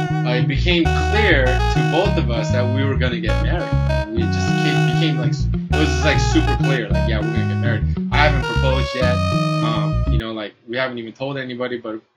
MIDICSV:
0, 0, Header, 1, 6, 480
1, 0, Start_track
1, 0, Key_signature, -6, "minor"
1, 0, Tempo, 604230
1, 682, Time_signature, 4, 2, 24, 8
1, 8102, End_track
2, 0, Start_track
2, 0, Title_t, "Tenor saxophone"
2, 0, Program_c, 0, 66
2, 0, Note_on_c, 0, 66, 108
2, 419, Note_off_c, 0, 66, 0
2, 682, Note_on_c, 0, 66, 109
2, 905, Note_off_c, 0, 66, 0
2, 915, Note_on_c, 0, 68, 110
2, 1024, Note_off_c, 0, 68, 0
2, 1163, Note_on_c, 0, 66, 108
2, 1260, Note_off_c, 0, 66, 0
2, 1265, Note_on_c, 0, 68, 104
2, 1383, Note_off_c, 0, 68, 0
2, 1392, Note_on_c, 0, 66, 99
2, 1619, Note_off_c, 0, 66, 0
2, 1624, Note_on_c, 0, 63, 92
2, 1735, Note_off_c, 0, 63, 0
2, 1872, Note_on_c, 0, 63, 83
2, 2324, Note_off_c, 0, 63, 0
2, 2611, Note_on_c, 0, 61, 94
2, 2717, Note_off_c, 0, 61, 0
2, 2854, Note_on_c, 0, 61, 86
2, 3071, Note_off_c, 0, 61, 0
2, 3093, Note_on_c, 0, 63, 103
2, 3198, Note_off_c, 0, 63, 0
2, 3350, Note_on_c, 0, 66, 123
2, 4262, Note_off_c, 0, 66, 0
2, 4553, Note_on_c, 0, 66, 125
2, 4785, Note_on_c, 0, 68, 108
2, 4797, Note_off_c, 0, 66, 0
2, 5019, Note_on_c, 0, 66, 102
2, 5031, Note_off_c, 0, 68, 0
2, 5129, Note_off_c, 0, 66, 0
2, 5143, Note_on_c, 0, 68, 101
2, 5191, Note_off_c, 0, 68, 0
2, 5273, Note_on_c, 0, 66, 99
2, 5373, Note_off_c, 0, 66, 0
2, 5516, Note_on_c, 0, 63, 87
2, 5615, Note_off_c, 0, 63, 0
2, 5738, Note_on_c, 0, 66, 86
2, 6176, Note_off_c, 0, 66, 0
2, 6464, Note_on_c, 0, 66, 90
2, 6675, Note_off_c, 0, 66, 0
2, 6692, Note_on_c, 0, 70, 101
2, 6922, Note_on_c, 0, 73, 105
2, 6934, Note_off_c, 0, 70, 0
2, 7160, Note_off_c, 0, 73, 0
2, 7167, Note_on_c, 0, 75, 116
2, 8092, Note_off_c, 0, 75, 0
2, 8102, End_track
3, 0, Start_track
3, 0, Title_t, "Clean electric guitar"
3, 0, Program_c, 1, 27
3, 321, Note_on_c, 1, 49, 81
3, 508, Note_off_c, 1, 49, 0
3, 563, Note_on_c, 1, 53, 89
3, 656, Note_off_c, 1, 53, 0
3, 798, Note_on_c, 1, 51, 69
3, 986, Note_off_c, 1, 51, 0
3, 1036, Note_on_c, 1, 49, 63
3, 1225, Note_off_c, 1, 49, 0
3, 1397, Note_on_c, 1, 51, 73
3, 1586, Note_off_c, 1, 51, 0
3, 1637, Note_on_c, 1, 53, 91
3, 1825, Note_off_c, 1, 53, 0
3, 1878, Note_on_c, 1, 51, 90
3, 2066, Note_off_c, 1, 51, 0
3, 2238, Note_on_c, 1, 49, 81
3, 2426, Note_off_c, 1, 49, 0
3, 2479, Note_on_c, 1, 53, 80
3, 2572, Note_off_c, 1, 53, 0
3, 2714, Note_on_c, 1, 51, 63
3, 2903, Note_off_c, 1, 51, 0
3, 2955, Note_on_c, 1, 49, 75
3, 3144, Note_off_c, 1, 49, 0
3, 3312, Note_on_c, 1, 51, 70
3, 3501, Note_off_c, 1, 51, 0
3, 3556, Note_on_c, 1, 54, 92
3, 3744, Note_off_c, 1, 54, 0
3, 3788, Note_on_c, 1, 51, 96
3, 3979, Note_off_c, 1, 51, 0
3, 4157, Note_on_c, 1, 49, 84
3, 4345, Note_off_c, 1, 49, 0
3, 4401, Note_on_c, 1, 53, 94
3, 4493, Note_off_c, 1, 53, 0
3, 4644, Note_on_c, 1, 51, 68
3, 4829, Note_off_c, 1, 51, 0
3, 4890, Note_on_c, 1, 49, 70
3, 5072, Note_off_c, 1, 49, 0
3, 5245, Note_on_c, 1, 51, 69
3, 5429, Note_off_c, 1, 51, 0
3, 5487, Note_on_c, 1, 53, 90
3, 5670, Note_off_c, 1, 53, 0
3, 5725, Note_on_c, 1, 51, 84
3, 5909, Note_off_c, 1, 51, 0
3, 6080, Note_on_c, 1, 49, 80
3, 6266, Note_off_c, 1, 49, 0
3, 6329, Note_on_c, 1, 54, 85
3, 6418, Note_off_c, 1, 54, 0
3, 6560, Note_on_c, 1, 51, 63
3, 6746, Note_off_c, 1, 51, 0
3, 7158, Note_on_c, 1, 51, 83
3, 7345, Note_off_c, 1, 51, 0
3, 7402, Note_on_c, 1, 53, 91
3, 7588, Note_off_c, 1, 53, 0
3, 7642, Note_on_c, 1, 51, 84
3, 7828, Note_off_c, 1, 51, 0
3, 8001, Note_on_c, 1, 49, 83
3, 8102, Note_off_c, 1, 49, 0
3, 8102, End_track
4, 0, Start_track
4, 0, Title_t, "Fingered electric bass"
4, 0, Program_c, 2, 33
4, 80, Note_on_c, 2, 51, 91
4, 394, Note_off_c, 2, 51, 0
4, 438, Note_on_c, 2, 34, 102
4, 545, Note_off_c, 2, 34, 0
4, 676, Note_on_c, 2, 39, 105
4, 993, Note_off_c, 2, 39, 0
4, 1037, Note_on_c, 2, 34, 100
4, 1352, Note_off_c, 2, 34, 0
4, 1396, Note_on_c, 2, 51, 97
4, 1503, Note_off_c, 2, 51, 0
4, 1629, Note_on_c, 2, 37, 105
4, 1843, Note_off_c, 2, 37, 0
4, 1983, Note_on_c, 2, 44, 114
4, 2304, Note_off_c, 2, 44, 0
4, 2350, Note_on_c, 2, 39, 106
4, 2460, Note_off_c, 2, 39, 0
4, 2590, Note_on_c, 2, 34, 102
4, 2803, Note_off_c, 2, 34, 0
4, 2959, Note_on_c, 2, 37, 97
4, 3169, Note_off_c, 2, 37, 0
4, 3313, Note_on_c, 2, 42, 97
4, 3525, Note_off_c, 2, 42, 0
4, 3555, Note_on_c, 2, 51, 114
4, 3871, Note_off_c, 2, 51, 0
4, 3917, Note_on_c, 2, 51, 94
4, 4231, Note_off_c, 2, 51, 0
4, 4285, Note_on_c, 2, 34, 97
4, 4387, Note_off_c, 2, 34, 0
4, 4531, Note_on_c, 2, 39, 114
4, 4840, Note_off_c, 2, 39, 0
4, 4884, Note_on_c, 2, 34, 114
4, 5195, Note_off_c, 2, 34, 0
4, 5239, Note_on_c, 2, 51, 93
4, 5343, Note_off_c, 2, 51, 0
4, 5483, Note_on_c, 2, 37, 112
4, 5690, Note_off_c, 2, 37, 0
4, 5850, Note_on_c, 2, 44, 107
4, 6158, Note_off_c, 2, 44, 0
4, 6206, Note_on_c, 2, 39, 99
4, 6308, Note_off_c, 2, 39, 0
4, 6449, Note_on_c, 2, 34, 96
4, 6653, Note_off_c, 2, 34, 0
4, 6798, Note_on_c, 2, 37, 89
4, 7007, Note_off_c, 2, 37, 0
4, 7170, Note_on_c, 2, 42, 90
4, 7374, Note_off_c, 2, 42, 0
4, 7411, Note_on_c, 2, 51, 104
4, 7720, Note_off_c, 2, 51, 0
4, 7756, Note_on_c, 2, 51, 86
4, 7861, Note_off_c, 2, 51, 0
4, 7883, Note_on_c, 2, 34, 85
4, 7990, Note_off_c, 2, 34, 0
4, 7994, Note_on_c, 2, 36, 81
4, 8102, Note_off_c, 2, 36, 0
4, 8102, End_track
5, 0, Start_track
5, 0, Title_t, "Muted clean electric guitar strokes"
5, 6800, Note_on_c, 9, 29, 69
5, 6880, Note_off_c, 9, 29, 0
5, 8102, End_track
6, 0, Start_track
6, 0, Title_t, "Muted fingered electric bass strokes"
6, 6331, Note_on_c, 9, 29, 37
6, 6410, Note_off_c, 9, 29, 0
6, 8102, End_track
0, 0, End_of_file